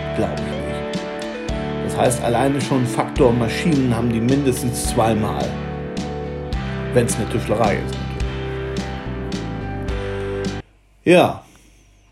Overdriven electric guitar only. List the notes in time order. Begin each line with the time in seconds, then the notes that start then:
Already playing: D3 D4 F#4 A4
0.68 D3 D4 F#4 A4
1.49 D3 D4 F#4 A4
2.32 D3 D4 F#4 A4
3.16 D3 F#3 A3 D4 F#4
4.85 D3 F#3 A3 D4 F#4
6.53 C3 E3 G3 E4 G4
8.21 C3 E3 G3 E4 G4
9.88 G2 D3 G3 B3 D4 G4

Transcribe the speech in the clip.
Glaube ich nicht. Das heißt, alleine schon Faktor Maschinen haben die mindestens zweimal. Wenn es eine Tischlerei ist, natürlich. Ja.